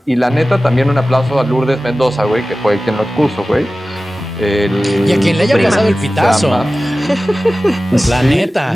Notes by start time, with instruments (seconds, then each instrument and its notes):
0.30 distorted electric guitar B1 B2
1.27 distorted electric guitar D2 D3
2.24 distorted electric guitar B1 B2
3.22 distorted electric guitar F#2 F#3
4.19 distorted electric guitar E2 E3
4.68 distorted electric guitar B1 B2
5.17 distorted electric guitar A2 A3
5.64 distorted electric guitar G2 G3
6.61 distorted electric guitar D2 D3
7.08 distorted electric guitar F#2 F#3
8.04 picked electric bass B0, distorted electric guitar B1 B2, kick, crash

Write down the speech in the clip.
Y la neta, también un aplauso a Lourdes Mendoza, güey, que fue quien lo expuso, güey y a quien le haya pasado el pitazo. La neta.